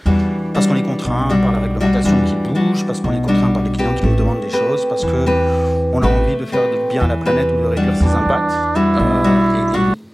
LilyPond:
<<
  \new Staff \with { instrumentName = "Flugelhorn" } { \time 4/4 \key e \minor \tempo 4 = 121 r1 | r1 | r1 | r1 |
d'4. e'2 fis'8 | }
  \new Staff \with { instrumentName = "Nylon-string guitar" } { \time 4/4 \key e \minor << { <g d' fis'>4 <g d' fis'>4. <g d' fis'>4 <g d' fis'>8 | <g d' fis'>4 <g d' fis'>4 r8 <g d' fis'>4 <c' g' b'>8~ | <c' g' b'>4 <c' g' b'>4. <c' g' b'>4. | <c' g' b'>8 r8 <c' g' b'>4 r8 <c' g' b'>4 <g d' fis'>8~ |
<g d' fis'>4 r8 <g d' fis'>4 <g d' fis'>4 <g d' fis'>8 | } \\ { e2 b,2 | e2 b,2 | a2 e2 | a2 e2 |
e2 b,2 | } >> }
  \new Staff \with { instrumentName = "Upright bass" } { \clef bass \time 4/4 \key e \minor e,8 r4. b,,2 | e,8 r4. b,,2 | a,,8 r4. e,2 | a,,8 r4. e,2 |
e,8 e,4. b,,2 | }
>>